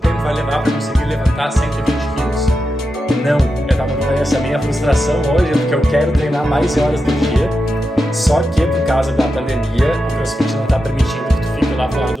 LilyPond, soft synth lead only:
\new Staff \with { instrumentName = "Soft synth lead" } { \time 4/4 \key a \major \tempo 4 = 98 r2. r8 gis'16 a'16~ | a'8. cis''16 b'8. cis''16 cis''4 e''8 gis'16 a'16~ | a'8. cis''16 b'8 b'8 a'4. gis'16 a'16~ | a'8. cis''16 b'8. cis''16 cis''4 e''8. r16 |
r2. r8 gis'16 a'16 | }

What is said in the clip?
tempo vai levar para conseguir levantar 120 quilos? Não, eu tava falando essa minha frustração hoje é porque eu quero treinar mais horas do dia, só que por causa da pandemia, o CrossFit não está permitindo que tu fique lá fora do